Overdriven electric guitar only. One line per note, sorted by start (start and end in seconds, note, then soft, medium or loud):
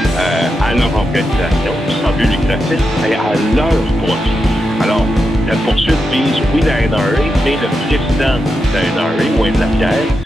0.02 1.31 G2 loud
0.02 1.31 D3 loud
0.02 1.32 G3 loud
0.02 1.31 B3 medium
0.07 1.31 D4 loud
0.07 1.29 G4 loud
1.30 1.50 G3 medium
1.30 1.50 B3 medium
1.30 1.50 D4 medium
1.30 1.49 G4 medium
1.35 1.47 G2 medium
1.35 1.48 D3 medium
1.48 2.77 G2 loud
1.48 2.77 D3 medium
1.48 2.78 G3 loud
1.48 2.78 B3 loud
1.52 2.79 D4 loud
1.52 2.80 G4 loud
2.77 4.03 A2 medium
2.77 4.04 E3 medium
2.77 4.06 A3 loud
2.77 4.07 C#4 loud
2.82 4.08 A4 loud
4.04 4.22 A2 medium
4.04 4.24 E3 medium
4.04 4.25 A3 medium
4.09 4.25 C#4 loud
4.09 4.26 A4 medium
4.23 5.50 A2 medium
4.23 5.52 E3 loud
4.23 5.53 A3 loud
4.28 5.54 C#4 loud
4.28 5.54 A4 loud
5.51 5.70 A2 medium
5.51 5.71 E3 medium
5.51 5.72 A3 medium
5.55 5.72 C#4 medium
5.55 5.72 A4 medium
5.86 7.15 G2 medium
5.86 7.16 D3 loud
5.86 7.16 G3 loud
5.86 7.16 B3 loud
5.91 7.15 D4 loud
5.91 7.13 G4 loud
7.14 7.35 G3 medium
7.14 7.35 B3 medium
7.14 7.34 D4 medium
7.14 7.34 G4 loud
7.19 7.33 G2 medium
7.19 7.34 D3 medium
7.34 8.62 G2 loud
7.34 8.61 D3 loud
7.34 8.62 G3 loud
7.34 8.63 B3 loud
7.34 8.64 D4 loud
7.39 8.65 G4 loud
8.61 9.87 A2 loud
8.61 9.88 E3 medium
8.61 9.89 A3 medium
8.66 9.90 C#4 medium
8.66 9.92 E4 loud
9.88 10.07 A2 medium
9.88 10.08 E3 medium
9.88 10.09 A3 medium
9.88 10.09 C#4 medium
9.93 10.10 E4 medium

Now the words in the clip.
euh, à leur organisation, sans but lucratif, et à leur profit. Alors, la poursuite vise, oui, la NRA, mais le président de la NRA, Wayne Lapierre,